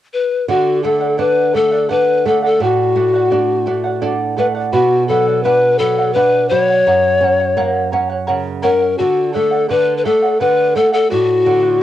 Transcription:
0.13 0.46 B4 medium
0.48 2.57 D3 medium
0.48 0.84 F#4 medium
0.48 0.82 A4 medium
0.48 0.83 D5 medium
0.48 0.84 F#5 medium
0.83 1.18 A3 soft
0.83 1.19 A4 medium
0.83 1.01 A4 soft
0.83 1.01 D5 medium
0.83 0.99 F#5 soft
1.01 1.17 D5 soft
1.01 1.17 F#5 soft
1.17 1.53 D4 soft
1.17 1.52 A4 medium
1.17 1.57 B4 medium
1.17 1.53 D5 medium
1.17 1.53 F#5 medium
1.53 1.89 A3 soft
1.53 1.71 A4 medium
1.53 1.90 A4 medium
1.53 1.72 D5 soft
1.53 1.70 F#5 medium
1.72 1.88 D5 soft
1.72 1.88 F#5 soft
1.89 2.25 D4 soft
1.89 2.24 A4 medium
1.89 2.29 B4 medium
1.89 2.25 D5 medium
1.89 2.25 F#5 medium
2.25 2.60 A3 soft
2.25 2.43 A4 medium
2.25 2.44 A4 medium
2.25 2.43 D5 medium
2.25 2.41 F#5 medium
2.43 2.64 A4 medium
2.43 2.60 D5 soft
2.43 2.60 F#5 soft
2.60 4.69 A2 medium
2.60 4.12 F#4 medium
2.60 2.95 A4 medium
2.60 2.96 D5 medium
2.60 2.96 F#5 medium
2.96 3.30 A3 soft
2.96 3.14 A4 medium
2.96 3.14 D5 medium
2.96 3.13 F#5 soft
3.14 3.30 D5 soft
3.14 3.31 F#5 soft
3.30 3.66 D4 soft
3.30 3.64 A4 medium
3.30 3.65 D5 medium
3.30 3.66 F#5 medium
3.66 4.01 A3 soft
3.66 3.84 A4 medium
3.66 3.84 D5 medium
3.66 3.83 F#5 medium
3.84 4.01 D5 soft
3.84 4.01 F#5 soft
4.01 4.36 D4 soft
4.01 4.35 A4 medium
4.01 4.36 D5 medium
4.01 4.37 F#5 medium
4.37 4.72 A3 soft
4.37 4.55 A4 medium
4.37 4.46 B4 medium
4.37 4.55 D5 medium
4.37 4.54 F#5 medium
4.55 4.72 D5 soft
4.55 4.73 F#5 medium
4.73 6.81 B2 medium
4.73 5.06 F#4 medium
4.73 5.08 B4 medium
4.73 5.08 D5 medium
4.73 5.09 F#5 medium
5.08 5.44 F#3 soft
5.08 5.41 A4 medium
5.08 5.26 B4 soft
5.08 5.27 D5 medium
5.08 5.26 F#5 medium
5.27 5.44 D5 soft
5.27 5.44 F#5 soft
5.43 5.79 D4 medium
5.43 5.80 B4 loud
5.43 5.78 B4 medium
5.43 5.79 D5 medium
5.43 5.80 F#5 medium
5.79 6.14 F#3 soft
5.79 6.15 A4 medium
5.79 5.97 B4 medium
5.79 5.98 D5 medium
5.79 5.97 F#5 medium
5.98 6.15 D5 soft
5.98 6.15 F#5 soft
6.14 6.50 D4 soft
6.14 6.49 B4 medium
6.14 6.50 B4 medium
6.14 6.51 D5 medium
6.14 6.51 F#5 medium
6.49 6.85 F#3 medium
6.49 6.68 B4 medium
6.49 7.87 C#5 medium
6.49 6.68 D5 medium
6.49 6.67 F#5 medium
6.69 6.86 D5 soft
6.69 6.86 F#5 soft
6.87 8.94 F#2 medium
6.87 7.21 A#4 medium
6.87 7.21 C#5 medium
6.87 7.22 F#5 medium
7.21 7.55 C#4 soft
7.21 7.39 A#4 soft
7.21 7.40 C#5 medium
7.21 7.38 F#5 soft
7.39 7.56 C#5 soft
7.39 7.56 F#5 medium
7.57 7.91 A#3 medium
7.57 7.91 A#4 medium
7.57 7.91 C#5 medium
7.57 7.92 F#5 medium
7.92 8.27 C#4 medium
7.92 8.10 A#4 medium
7.92 8.10 C#5 medium
7.92 8.08 F#5 medium
8.10 8.26 C#5 soft
8.10 8.27 F#5 medium
8.27 8.62 C#3 soft
8.27 8.61 A#4 medium
8.27 8.62 C#5 medium
8.27 8.63 F#5 medium
8.62 8.98 C#4 medium
8.62 8.80 A#4 medium
8.62 8.96 A#4 medium
8.62 8.80 C#5 medium
8.62 8.79 F#5 medium
8.80 8.99 C#5 soft
8.80 8.98 F#5 soft
8.98 9.69 D3 medium
8.98 9.31 F#4 medium
8.98 9.31 A4 medium
8.98 9.32 D5 medium
8.98 9.33 F#5 medium
9.33 9.69 A3 soft
9.33 9.51 A4 soft
9.33 9.66 A4 medium
9.33 9.51 D5 medium
9.33 9.50 F#5 medium
9.51 9.68 D5 soft
9.51 9.68 F#5 soft
9.69 10.04 D3 medium
9.69 10.03 A4 medium
9.69 9.96 B4 loud
9.69 10.04 D5 medium
9.69 10.04 F#5 medium
9.97 10.06 B4 medium
10.05 10.39 A3 soft
10.05 10.22 A4 soft
10.05 10.40 A4 medium
10.05 10.22 D5 medium
10.05 10.21 F#5 medium
10.22 10.40 D5 soft
10.22 10.40 F#5 soft
10.40 10.75 D3 soft
10.40 10.73 A4 medium
10.40 10.78 B4 medium
10.40 10.74 D5 medium
10.40 10.75 F#5 medium
10.75 11.10 A3 soft
10.75 10.92 A4 medium
10.75 10.93 A4 medium
10.75 10.92 D5 medium
10.75 10.91 F#5 medium
10.92 11.09 A4 medium
10.92 11.09 D5 soft
10.92 11.09 F#5 soft
11.10 11.83 A2 medium
11.10 11.83 F#4 medium
11.10 11.44 A4 medium
11.10 11.45 D5 medium
11.10 11.46 F#5 medium
11.46 11.80 D3 medium
11.46 11.63 A4 soft
11.46 11.63 D5 medium
11.46 11.62 F#5 medium
11.63 11.80 D5 soft
11.63 11.80 F#5 soft

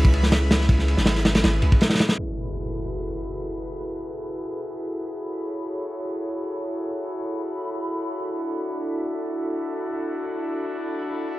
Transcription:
0.00 0.68 C#2 medium
0.00 2.15 C#4 medium
0.00 2.16 E4 medium
0.00 2.16 G#4 medium
0.00 2.16 B4 loud
0.00 2.17 B5 medium
0.05 kick loud
0.14 ride medium
0.23 snare medium
0.32 snare loud
0.32 ride medium
0.51 snare loud
0.51 ride medium
0.61 snare soft
0.69 0.96 C#2 loud
0.69 kick loud
0.69 ride medium
0.79 snare soft
0.88 ride medium
0.97 1.42 G#1 medium
0.97 snare medium
1.06 snare loud
1.06 ride medium
1.15 snare soft
1.25 snare medium
1.25 ride medium
1.35 snare loud
1.35 ride medium
1.44 1.62 G#1 medium
1.44 snare loud
1.44 ride medium
1.62 1.71 C#2 loud
1.62 ride medium
1.72 kick medium
1.81 snare loud
1.81 ride medium
1.90 snare medium
1.90 ride medium
1.95 snare medium
1.95 ride medium
1.99 snare loud
1.99 ride medium
2.09 snare loud
2.09 ride medium
2.18 11.38 E4 medium
2.18 11.38 F#4 medium
2.18 8.11 G#4 medium
2.18 11.38 A4 medium
2.18 5.14 B4 medium
2.18 11.38 B5 medium
2.18 impact medium
5.17 8.12 C#5 medium
8.15 11.38 D4 medium
11.13 riser medium

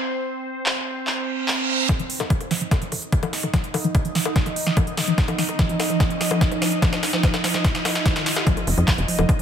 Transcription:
0.00 1.90 C4 medium
0.00 1.90 C5 medium
0.66 clap loud
1.07 clap medium
1.07 reverse cymbal medium
1.48 clap loud
1.89 1.96 F3 medium
1.89 8.45 D#4 medium
1.89 8.45 D#5 medium
1.89 kick loud
1.89 snare soft
1.89 closed hi-hat medium
1.89 riser medium
1.89 high bongo soft
1.99 2.06 F3 medium
1.99 closed hi-hat soft
2.10 open hi-hat loud
2.20 2.27 F3 medium
2.20 snare soft
2.20 closed hi-hat soft
2.20 high bongo medium
2.30 2.37 F3 medium
2.30 kick loud
2.30 closed hi-hat loud
2.41 closed hi-hat soft
2.41 high bongo soft
2.51 2.57 F3 medium
2.51 snare medium
2.51 open hi-hat loud
2.61 2.68 F3 medium
2.61 closed hi-hat soft
2.71 kick loud
2.71 snare medium
2.71 closed hi-hat loud
2.71 high bongo medium
2.82 2.88 F3 medium
2.82 closed hi-hat soft
2.92 2.98 F3 medium
2.92 open hi-hat loud
2.92 high bongo soft
3.02 closed hi-hat soft
3.12 3.19 F3 medium
3.12 kick loud
3.12 closed hi-hat medium
3.23 3.29 F3 medium
3.23 closed hi-hat soft
3.23 high bongo medium
3.33 snare medium
3.33 open hi-hat loud
3.43 3.50 F3 medium
3.43 closed hi-hat soft
3.43 high bongo soft
3.54 3.60 F3 medium
3.54 kick loud
3.54 snare medium
3.54 closed hi-hat loud
3.64 closed hi-hat soft
3.74 3.81 F3 medium
3.74 open hi-hat loud
3.74 high bongo medium
3.84 3.91 F3 medium
3.84 closed hi-hat soft
3.95 kick loud
3.95 closed hi-hat medium
3.95 high bongo soft
4.05 4.11 F3 medium
4.05 closed hi-hat soft
4.15 4.22 F3 medium
4.15 snare medium
4.15 open hi-hat loud
4.25 closed hi-hat soft
4.25 high bongo medium
4.36 4.42 F3 medium
4.36 kick loud
4.36 snare medium
4.36 closed hi-hat medium
4.46 4.53 F3 medium
4.46 closed hi-hat soft
4.46 high bongo soft
4.56 open hi-hat loud
4.67 4.73 F3 medium
4.67 snare medium
4.67 closed hi-hat soft
4.77 4.83 F3 medium
4.77 kick loud
4.77 closed hi-hat medium
4.77 high bongo medium
4.87 closed hi-hat soft
4.97 5.04 F3 medium
4.97 snare medium
4.97 open hi-hat loud
4.97 high bongo soft
5.08 5.14 F3 medium
5.08 closed hi-hat soft
5.18 kick loud
5.18 snare medium
5.18 closed hi-hat medium
5.28 5.35 F3 medium
5.28 closed hi-hat soft
5.28 high bongo medium
5.38 5.45 F3 medium
5.38 snare medium
5.38 open hi-hat loud
5.49 closed hi-hat soft
5.49 high bongo soft
5.59 5.66 F3 medium
5.59 kick loud
5.59 snare medium
5.59 closed hi-hat medium
5.69 5.76 F3 medium
5.69 closed hi-hat soft
5.80 snare medium
5.80 open hi-hat loud
5.80 high bongo medium
5.90 5.96 F3 medium
5.90 closed hi-hat soft
6.00 6.07 F3 medium
6.00 kick loud
6.00 snare medium
6.00 closed hi-hat medium
6.00 high bongo soft
6.10 closed hi-hat soft
6.21 6.27 F3 medium
6.21 snare medium
6.21 open hi-hat loud
6.31 6.38 F3 medium
6.31 closed hi-hat soft
6.31 high bongo medium
6.41 kick loud
6.41 snare medium
6.41 closed hi-hat medium
6.52 6.58 F3 medium
6.52 closed hi-hat soft
6.52 high bongo soft
6.62 6.68 F3 medium
6.62 snare medium
6.62 open hi-hat loud
6.72 closed hi-hat soft
6.82 6.89 F3 medium
6.82 kick loud
6.82 snare medium
6.82 closed hi-hat medium
6.82 high bongo medium
6.93 6.99 F3 medium
6.93 snare medium
6.93 closed hi-hat soft
7.03 snare loud
7.03 open hi-hat loud
7.03 high bongo soft
7.13 7.20 F3 medium
7.13 snare medium
7.23 7.30 F3 medium
7.23 kick loud
7.23 snare medium
7.23 closed hi-hat medium
7.34 snare medium
7.34 closed hi-hat soft
7.34 high bongo medium
7.44 7.51 F3 medium
7.44 snare loud
7.44 open hi-hat loud
7.54 7.61 F3 medium
7.54 snare medium
7.54 closed hi-hat soft
7.54 high bongo soft
7.65 kick loud
7.65 snare loud
7.65 closed hi-hat medium
7.75 7.81 F3 medium
7.75 snare medium
7.75 closed hi-hat soft
7.85 7.95 F3 medium
7.85 snare loud
7.85 open hi-hat loud
7.85 high bongo medium
7.95 snare loud
7.95 closed hi-hat soft
8.06 8.12 F3 medium
8.06 kick loud
8.06 snare loud
8.06 closed hi-hat medium
8.06 high bongo soft
8.16 8.26 D#3 medium
8.16 snare loud
8.16 closed hi-hat soft
8.26 snare loud
8.26 open hi-hat loud
8.36 8.46 G4 medium
8.36 snare loud
8.36 high bongo medium
8.47 8.53 F3 medium
8.47 9.42 D#4 medium
8.47 9.42 D#5 medium
8.47 kick loud
8.47 closed hi-hat loud
8.47 impact medium
8.57 8.64 F3 medium
8.57 closed hi-hat soft
8.57 high bongo soft
8.67 8.74 F1 loud
8.67 open hi-hat loud
8.78 8.84 F2 medium
8.78 8.84 F3 medium
8.78 closed hi-hat soft
8.88 kick loud
8.88 clap loud
8.88 closed hi-hat loud
8.98 9.05 F1 medium
8.98 closed hi-hat soft
9.08 9.15 F3 medium
9.08 open hi-hat loud
9.19 9.26 F1 medium
9.19 9.25 F3 medium
9.19 closed hi-hat soft
9.19 high bongo medium
9.29 kick loud
9.29 closed hi-hat loud

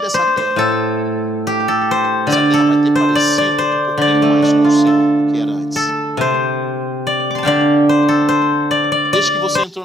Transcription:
0.00 1.55 D5 medium
0.14 0.37 C5 medium
0.37 1.91 C5 medium
0.56 2.28 A2 soft
0.56 1.68 A4 medium
1.47 3.82 G4 medium
1.68 2.53 A4 medium
1.91 2.95 C5 medium
2.27 3.96 D3 soft
2.32 3.15 D5 medium
2.54 4.73 A4 medium
2.95 3.58 C5 medium
3.15 3.38 D5 medium
3.38 4.01 D5 medium
3.58 5.57 C5 medium
3.98 6.63 D3 soft
3.98 4.46 D5 medium
4.22 5.99 A3 soft
4.42 6.21 D4 soft
4.46 4.58 D#5 medium
4.58 4.72 D5 medium
4.64 6.43 F4 soft
4.72 4.84 D#5 medium
4.84 5.75 A4 soft
4.84 5.86 D5 medium
5.76 7.95 A4 medium
6.17 7.47 C3 soft
6.17 7.89 C5 medium
7.07 7.47 D5 medium
7.31 8.52 D6 soft
7.35 8.83 A5 soft
7.35 8.66 C6 soft
7.43 9.64 D3 soft
7.43 9.11 F5 soft
7.43 8.98 G5 soft
7.47 8.70 D5 medium
7.89 8.28 C5 medium
8.08 9.64 A4 medium
8.29 9.55 C5 medium
8.71 8.91 D5 medium
8.92 9.13 D5 medium
9.13 9.64 D5 medium
9.55 9.64 C5 medium

